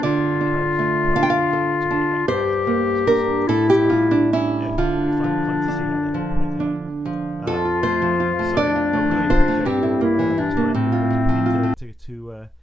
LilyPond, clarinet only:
\new Staff \with { instrumentName = "Clarinet" } { \time 6/8 \key d \minor \tempo 4. = 54 f'2. | g'4. e'4 r8 | d'2~ d'16 r8. | \key f \major f'4. d'4. |
c'8 e'8 d'8 c'4. | }